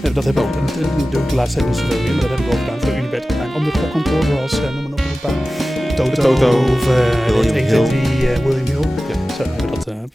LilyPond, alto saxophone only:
\new Staff \with { instrumentName = "Alto saxophone" } { \time 4/4 \key c \dorian \tempo 4 = 98 r2 r8. bes'16 a'16 bes'16 g'16 e'16 | f'16 d'16 c'16 d'16 ees'16 e'16 f'16 g'16 f'16 fis'16 g'16 a'16 bes'8. r16 | \key ees \minor des'8 ees'4. f'8 ges'4. | ees'8. des'4. r4. r16 | }